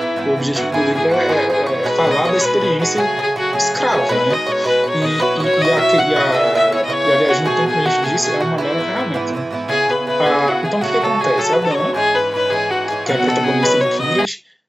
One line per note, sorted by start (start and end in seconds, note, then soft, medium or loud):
0.00 0.15 G#2 soft
0.00 0.16 E3 medium
0.00 0.17 B3 medium
0.00 0.38 E4 medium
0.00 0.17 E4 medium
0.00 0.38 E5 medium
0.16 0.35 G#2 medium
0.16 0.36 E3 medium
0.16 0.37 B3 medium
0.16 0.38 E4 medium
0.36 0.54 G#2 medium
0.36 0.54 E3 medium
0.36 0.55 B3 medium
0.36 0.56 E4 medium
0.55 0.71 G#2 medium
0.55 0.72 E3 medium
0.55 0.72 B3 medium
0.55 0.73 E4 medium
0.55 0.72 F#4 medium
0.55 0.74 F#4 medium
0.55 0.73 F#5 medium
0.72 0.92 G#2 medium
0.72 0.94 E3 medium
0.72 0.94 B3 medium
0.72 0.94 E4 medium
0.72 0.92 G#4 medium
0.72 0.93 G#4 medium
0.72 0.93 G#5 medium
0.94 1.09 G#2 medium
0.94 1.11 E3 medium
0.94 1.11 B3 medium
0.94 1.13 E4 medium
0.94 1.11 G#4 medium
0.94 1.12 G#4 medium
0.94 1.10 G#5 medium
1.10 1.27 G#2 medium
1.10 1.28 E3 medium
1.10 1.29 B3 medium
1.10 1.30 E4 medium
1.10 1.29 F#4 medium
1.10 1.34 F#4 medium
1.10 1.28 F#5 medium
1.28 1.48 G#2 medium
1.28 1.49 E3 medium
1.28 1.50 B3 medium
1.28 1.51 E4 medium
1.28 1.48 G#4 medium
1.28 1.49 G#5 medium
1.32 1.51 G#4 loud
1.50 1.65 G#2 medium
1.50 1.66 E3 medium
1.50 1.67 B3 medium
1.50 1.68 E4 medium
1.50 1.66 G#4 medium
1.50 1.68 G#4 medium
1.50 1.65 G#5 medium
1.64 1.83 G#2 medium
1.64 1.84 E3 medium
1.64 1.85 C#5 medium
1.64 1.79 C#6 medium
1.64 1.68 D#6 medium
1.68 1.85 B3 medium
1.68 1.86 E4 medium
1.68 1.90 C#5 medium
1.80 2.03 B2 medium
1.80 1.88 C#6 medium
1.85 2.04 G#3 medium
1.85 2.05 D#4 medium
1.85 2.06 G#4 medium
1.85 2.05 B4 medium
1.85 2.13 B4 loud
1.85 2.00 B5 medium
1.99 2.08 E6 soft
2.04 2.21 B2 medium
2.04 2.22 G#3 medium
2.04 2.23 D#4 medium
2.04 2.24 G#4 medium
2.04 2.25 D#5 medium
2.04 2.42 D#6 medium
2.11 2.23 D#5 loud
2.22 2.39 B2 medium
2.22 2.40 G#3 medium
2.22 2.41 D#4 medium
2.22 2.41 G#4 medium
2.22 2.41 C#5 medium
2.22 2.30 D#5 medium
2.29 2.46 C#5 loud
2.40 2.59 B2 medium
2.40 2.61 G#3 medium
2.40 2.62 D#4 medium
2.40 2.63 G#4 medium
2.40 2.78 B4 medium
2.40 2.78 B5 medium
2.45 2.80 B4 medium
2.60 2.78 B2 medium
2.60 2.79 G#3 medium
2.60 2.80 D#4 medium
2.60 2.81 G#4 medium
2.79 2.97 B2 medium
2.79 2.97 G#3 medium
2.79 2.97 D#4 medium
2.79 3.02 F#4 medium
2.79 2.97 F#4 medium
2.79 3.00 F#5 medium
2.83 2.97 G#4 medium
2.97 3.16 C#3 medium
2.97 3.18 F#3 medium
2.97 3.18 A3 medium
2.97 3.18 G#4 medium
2.97 3.19 G#4 medium
2.97 3.19 G#4 loud
2.97 3.19 G#5 medium
3.17 3.35 C#3 medium
3.17 3.36 F#3 medium
3.17 3.37 A3 medium
3.17 3.35 G#4 medium
3.17 3.37 G#4 medium
3.17 3.36 G#4 medium
3.17 3.38 G#5 medium
3.36 3.52 C#3 medium
3.36 3.53 F#3 medium
3.36 3.54 A3 medium
3.36 3.52 F#4 medium
3.36 3.54 F#4 medium
3.36 3.54 G#4 medium
3.36 3.54 F#5 medium
3.53 3.73 C#3 medium
3.53 3.74 F#3 medium
3.53 3.75 A3 medium
3.53 3.72 G#4 medium
3.53 3.75 G#4 medium
3.53 3.74 G#4 medium
3.53 3.73 G#5 medium
3.73 3.91 C#3 medium
3.73 3.92 F#3 medium
3.73 3.93 A3 medium
3.73 3.91 G#4 medium
3.73 4.11 G#5 medium
3.78 3.94 G#4 medium
3.78 3.97 G#4 medium
3.92 4.09 C#3 medium
3.92 4.10 F#3 medium
3.92 4.10 A3 medium
3.92 4.11 G#4 medium
3.92 4.08 C#5 medium
3.92 4.13 C#5 medium
4.09 4.28 B2 medium
4.09 4.30 G#3 medium
4.09 4.31 D#4 medium
4.09 4.31 G#4 medium
4.09 4.29 B4 loud
4.09 4.35 B4 loud
4.09 4.30 B5 loud
4.29 4.46 B2 medium
4.29 4.47 G#3 medium
4.29 4.48 D#4 medium
4.29 4.49 G#4 medium
4.29 4.46 D#5 medium
4.29 4.53 D#5 medium
4.29 4.51 D#6 medium
4.46 4.63 B2 medium
4.46 4.64 G#3 medium
4.46 4.65 D#4 medium
4.46 4.65 G#4 medium
4.46 4.65 C#5 medium
4.46 4.68 C#6 medium
4.52 4.66 C#5 medium
4.64 4.83 B2 medium
4.64 4.85 G#3 medium
4.64 4.86 D#4 medium
4.64 4.87 G#4 medium
4.64 4.84 B4 medium
4.64 4.86 B4 medium
4.64 4.91 B5 medium
4.84 5.01 B2 soft
4.84 5.02 G#3 medium
4.84 5.04 D#4 medium
4.84 5.01 C#5 medium
4.88 5.05 G#4 medium
4.88 5.07 C#5 medium
4.88 5.03 C#6 medium
5.02 5.19 B2 medium
5.02 5.21 G#3 medium
5.02 5.21 D#4 medium
5.02 5.21 G#4 medium
5.02 5.19 D#5 medium
5.02 5.23 D#5 loud
5.02 5.23 D#6 medium
5.20 5.40 B2 medium
5.20 5.40 F#3 medium
5.20 5.42 E4 medium
5.20 5.42 F#4 medium
5.20 5.40 B4 medium
5.20 5.42 B4 loud
5.20 5.38 B5 medium
5.37 5.52 C#5 medium
5.37 5.44 D#6 soft
5.41 5.57 B2 medium
5.41 5.58 F#3 medium
5.41 5.60 E4 medium
5.41 5.61 F#4 medium
5.41 5.63 C#5 loud
5.41 5.56 C#6 medium
5.53 5.64 C#5 medium
5.53 5.61 E6 medium
5.59 5.74 B2 medium
5.59 5.76 F#3 medium
5.59 5.76 E4 medium
5.59 5.77 F#4 medium
5.59 5.78 D#5 loud
5.59 5.78 D#6 medium
5.65 5.76 C#5 loud
5.76 5.96 B2 medium
5.76 5.97 F#3 medium
5.76 5.98 E4 medium
5.76 5.99 F#4 medium
5.76 5.96 E5 medium
5.76 6.00 E6 medium
5.80 6.01 E5 loud
5.97 6.13 B2 medium
5.97 6.15 F#3 soft
5.97 6.16 E4 medium
5.97 6.17 F#4 medium
5.97 6.15 F#5 medium
5.97 6.22 F#5 medium
5.97 6.34 F#6 loud
6.14 6.32 B2 medium
6.14 6.32 F#3 medium
6.14 6.33 E4 medium
6.14 6.34 F#4 medium
6.14 6.32 D#5 medium
6.20 6.38 D#5 medium
6.32 6.50 C#3 medium
6.32 6.52 B3 medium
6.32 6.53 E4 medium
6.32 6.54 G#4 medium
6.32 6.53 E5 medium
6.32 6.54 E6 loud
6.36 6.56 E5 loud
6.52 6.69 C#3 medium
6.52 6.71 B3 medium
6.52 6.71 E4 medium
6.52 6.72 G#4 medium
6.52 6.72 E5 medium
6.52 6.87 E6 medium
6.56 6.72 E5 medium
6.70 6.87 C#3 soft
6.70 6.88 B3 medium
6.70 6.88 E4 medium
6.70 6.89 G#4 medium
6.70 6.89 C#5 medium
6.75 6.84 C#5 loud
6.85 7.08 C#3 medium
6.85 7.09 B3 medium
6.85 6.95 D#5 medium
6.85 7.20 C#6 medium
6.89 7.10 E4 medium
6.89 7.11 G#4 medium
6.89 7.29 C#5 medium
6.93 7.32 C#5 loud
7.09 7.26 C#3 medium
7.09 7.27 B3 medium
7.09 7.28 E4 medium
7.09 7.29 G#4 medium
7.27 7.45 C#3 medium
7.27 7.45 B3 medium
7.27 7.46 E4 medium
7.27 7.45 F#4 medium
7.27 7.49 F#4 medium
7.27 7.47 G#4 medium
7.44 7.65 B2 medium
7.44 7.66 D#3 medium
7.44 7.67 A3 medium
7.44 7.67 F#4 medium
7.44 7.81 G#4 medium
7.44 7.67 G#4 loud
7.44 7.64 G#5 medium
7.66 7.83 B2 medium
7.66 7.84 D#3 medium
7.66 7.85 A3 medium
7.66 7.86 F#4 medium
7.66 7.87 G#4 medium
7.66 7.84 G#5 medium
7.84 8.02 B2 soft
7.84 8.02 D#3 medium
7.84 8.03 A3 medium
7.84 8.05 F#4 medium
7.84 8.01 F#4 medium
7.84 8.03 F#4 medium
7.84 8.05 F#5 medium
8.03 8.22 B2 medium
8.03 8.24 D#3 medium
8.03 8.24 A3 medium
8.03 8.24 F#4 medium
8.03 8.38 G#4 medium
8.03 8.22 G#4 loud
8.03 8.23 G#5 medium
8.22 8.39 B2 soft
8.22 8.40 D#3 medium
8.22 8.41 A3 medium
8.22 8.43 G#4 medium
8.22 8.40 G#5 medium
8.27 8.42 F#4 medium
8.40 8.58 B2 medium
8.40 8.58 D#3 medium
8.40 8.59 A3 medium
8.40 8.57 F#4 medium
8.40 8.58 F#4 medium
8.40 8.59 F#4 medium
8.40 8.58 F#5 medium
8.58 8.77 G#2 medium
8.58 8.79 E3 medium
8.58 8.80 B3 medium
8.58 9.31 E4 medium
8.58 8.80 E4 medium
8.58 9.32 E5 medium
8.78 8.95 G#2 medium
8.78 8.97 E3 medium
8.78 8.98 B3 medium
8.78 8.98 E4 medium
8.96 9.13 G#2 medium
8.96 9.13 E3 medium
8.96 9.14 B3 medium
9.00 9.14 E4 medium
9.14 9.32 G#2 medium
9.14 9.33 E3 medium
9.14 9.35 B3 medium
9.14 9.35 E4 medium
9.33 9.49 G#2 medium
9.33 9.51 E3 medium
9.33 9.51 B3 medium
9.33 9.53 E4 medium
9.51 9.68 G#2 medium
9.51 9.69 E3 medium
9.51 9.68 B3 medium
9.51 9.68 E4 medium
9.69 9.87 C#3 medium
9.69 9.87 B3 medium
9.69 9.89 E4 medium
9.69 9.92 G#4 loud
9.69 9.90 G#4 medium
9.69 9.93 G#5 medium
9.88 10.06 C#3 medium
9.88 10.06 B3 medium
9.88 10.08 E4 medium
9.88 10.09 G#4 medium
9.88 10.07 B4 medium
9.88 10.09 B5 medium
10.07 10.24 C#3 medium
10.07 10.25 B3 medium
10.07 10.26 E4 medium
10.07 10.26 G#4 medium
10.07 10.28 B4 medium
10.07 10.25 B5 medium
10.25 10.45 C#3 medium
10.25 10.46 B3 medium
10.25 10.47 E4 medium
10.25 10.49 G#4 loud
10.25 10.47 G#4 medium
10.25 10.49 G#5 medium
10.46 10.62 C#3 soft
10.46 10.63 B3 medium
10.46 10.64 E4 medium
10.46 10.65 F#4 medium
10.46 10.65 G#4 medium
10.46 10.64 F#5 medium
10.63 10.80 C#3 medium
10.63 10.82 B3 medium
10.63 10.82 E4 medium
10.63 10.83 G#4 medium
10.63 10.83 G#5 medium
10.81 11.00 C#3 medium
10.81 11.01 F#3 medium
10.81 11.02 A3 medium
10.81 11.05 F#4 loud
10.81 11.04 F#4 medium
10.81 11.04 F#5 medium
11.01 11.18 C#3 medium
11.01 11.20 F#3 medium
11.01 11.21 A3 medium
11.01 11.21 F#4 medium
11.01 11.22 A4 medium
11.01 11.21 A5 medium
11.19 11.37 C#3 medium
11.19 11.37 F#3 medium
11.19 11.38 A3 medium
11.19 11.40 G#4 medium
11.19 11.40 G#5 medium
11.23 11.39 F#4 medium
11.38 11.58 C#3 medium
11.38 11.59 F#3 medium
11.38 11.60 A3 medium
11.38 11.60 F#4 medium
11.38 11.54 A4 loud
11.38 11.52 A5 medium
11.53 11.67 B4 medium
11.59 11.76 C#3 medium
11.59 11.77 F#3 soft
11.59 11.78 A3 medium
11.59 11.78 F#4 medium
11.59 11.76 A5 medium
11.65 11.73 A4 medium
11.71 11.93 C#5 medium
11.71 11.76 D#5 medium
11.71 11.95 C#6 medium
11.77 11.94 C#3 soft
11.77 11.95 F#3 medium
11.77 11.96 A3 medium
11.77 11.96 F#4 medium
11.94 12.15 G#2 medium
11.94 12.16 E3 medium
11.94 12.16 C#4 medium
11.94 12.16 D#4 medium
11.94 12.16 G#4 loud
11.94 12.16 G#5 medium
12.14 12.33 G#2 medium
12.14 12.34 E3 medium
12.14 12.33 B4 loud
12.14 12.32 B5 medium
12.18 12.34 C#4 medium
12.18 12.35 D#4 medium
12.32 12.49 G#2 medium
12.32 12.50 E3 medium
12.32 12.51 C#4 medium
12.32 12.52 B4 loud
12.32 12.48 B5 medium
12.37 12.52 D#4 medium
12.49 12.70 G#2 medium
12.49 12.71 E3 medium
12.49 12.72 C#4 medium
12.49 12.72 D#4 medium
12.49 12.72 G#4 loud
12.49 12.71 G#5 medium
12.70 12.87 G#2 medium
12.70 12.89 E3 medium
12.70 12.90 C#4 medium
12.70 12.90 F#4 medium
12.70 12.87 F#5 medium
12.74 12.90 D#4 medium
12.86 13.06 G#2 medium
12.86 13.06 G#4 medium
12.86 13.05 G#5 medium
12.90 13.07 E3 medium
12.90 13.07 C#4 medium
12.90 13.08 D#4 medium
13.05 13.26 B2 medium
13.05 13.27 F#3 medium
13.05 13.28 B3 medium
13.05 13.29 D#4 medium
13.05 13.30 F#4 loud
13.05 13.58 F#5 medium
13.28 13.44 B2 medium
13.28 13.45 F#3 medium
13.28 13.46 B3 medium
13.28 13.47 D#4 medium
13.28 13.46 A4 medium
13.44 13.61 B2 medium
13.44 13.62 F#3 soft
13.44 13.63 B3 medium
13.44 13.64 G#4 loud
13.48 13.64 D#4 medium
13.62 13.82 B2 medium
13.62 13.83 F#3 medium
13.62 13.84 B3 medium
13.62 13.85 D#4 medium
13.62 13.82 B4 loud
13.62 13.81 B5 medium
13.81 14.00 B2 soft
13.81 14.01 F#3 medium
13.81 13.99 C#5 loud
13.81 14.02 C#6 medium
13.86 14.02 B3 medium
13.86 14.03 D#4 medium
13.99 14.18 B2 medium
13.99 14.19 F#3 medium
13.99 14.19 B3 medium
13.99 14.20 D#5 medium
13.99 14.18 D#6 medium
14.04 14.20 D#4 medium
14.18 14.25 G#2 medium
14.18 14.25 E3 medium
14.18 14.25 B3 medium
14.18 14.25 E4 medium
14.18 14.25 G#4 loud
14.18 14.25 G#5 medium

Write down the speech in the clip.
O objetivo do livro é, é, é falar da experiência escrava, né? E, e, e, a, e, a, e a viagem no tempo, como a gente disse, é uma mera ferramenta. Né? Ah, então, o que, que acontece? A Dana, que é a protagonista do Kindred,